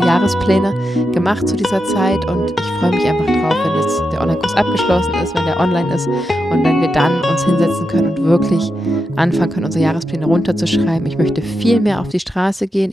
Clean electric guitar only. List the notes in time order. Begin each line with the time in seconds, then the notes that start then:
0.02 B4
1.65 B4
2.58 A#4
2.93 G#4
3.28 F#4
3.51 C#5
4.44 B4
4.79 A#4
5.14 G#4
5.37 A#4
6.30 G#4
6.65 F#4
7.00 B4
7.23 C#5